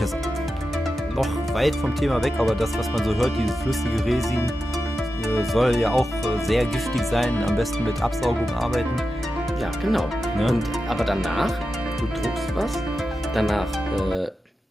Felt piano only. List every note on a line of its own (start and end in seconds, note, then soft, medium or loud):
0.12 0.22 E4 medium
0.24 0.34 F4 medium
0.36 0.46 E4 medium
0.49 0.59 D4 medium
0.61 0.72 D4 medium
0.74 0.84 E4 medium
0.86 0.96 D4 medium
0.98 1.20 E4 medium
1.23 1.34 D4 medium
1.36 1.46 F4 medium
1.48 1.59 F4 medium
1.61 1.82 D4 medium
1.86 2.07 D4 medium
2.11 2.21 E4 medium
2.23 2.34 F4 medium
2.36 2.46 E4 medium
2.48 2.59 D4 medium
2.60 2.71 D4 medium
2.73 2.84 F4 medium
2.86 2.96 D4 medium
2.98 3.19 E4 loud
3.23 3.34 D4 medium
3.35 3.46 F4 medium
3.48 3.59 F4 medium
3.60 3.82 D4 medium
3.86 4.07 D4 medium
4.10 4.21 E4 medium
4.23 4.34 F4 medium
4.36 4.46 E4 medium
4.48 4.59 D4 medium
4.61 4.71 D4 medium
4.73 4.84 F4 medium
4.86 4.96 D4 medium
4.99 5.20 E4 loud
5.23 5.34 D4 medium
5.36 5.47 E4 medium
5.49 5.59 E4 medium
5.61 5.82 D4 medium
5.86 6.07 D4 medium
6.11 6.22 E4 medium
6.24 6.34 F4 medium
6.37 6.47 E4 medium
6.49 6.59 D4 medium
6.61 6.72 D4 medium
6.74 6.84 E4 medium
6.86 6.96 C4 medium
6.98 7.20 E4 loud
7.23 7.34 D4 medium
7.36 7.46 E4 medium
7.48 7.59 E4 medium
7.61 7.82 D4 medium
7.85 8.07 D4 medium
8.11 8.21 E4 medium
8.24 8.34 F4 medium
8.36 8.46 E4 medium
8.48 8.59 D4 medium
8.61 8.71 D4 medium
8.73 8.84 E4 medium
8.85 8.96 C4 medium
8.98 9.19 E4 loud
9.23 9.34 D4 medium
9.36 9.46 F4 medium
9.48 9.59 F4 medium
9.61 9.82 D4 medium
9.86 10.07 D4 medium
10.11 10.21 E4 medium
10.23 10.34 F4 medium
10.36 10.46 E4 medium
10.48 10.59 D4 medium
10.61 10.71 D4 medium
10.74 10.84 F4 medium
10.86 10.97 D4 medium
10.98 11.20 E4 loud
11.24 11.34 D4 medium
11.36 11.46 F4 medium
11.48 11.59 F4 medium
11.61 11.82 D4 medium
11.86 12.07 D4 medium
12.11 12.21 E4 medium
12.24 12.34 F4 medium
12.36 12.46 E4 medium
12.48 12.59 D4 medium
12.61 12.71 D4 medium
12.74 12.84 F4 medium
12.87 12.97 D4 medium
12.99 13.20 E4 loud
13.24 13.34 D4 medium
13.36 13.47 E4 medium
13.49 13.59 E4 medium
13.62 13.82 D4 medium
13.86 14.07 D4 medium
14.11 14.15 E4 medium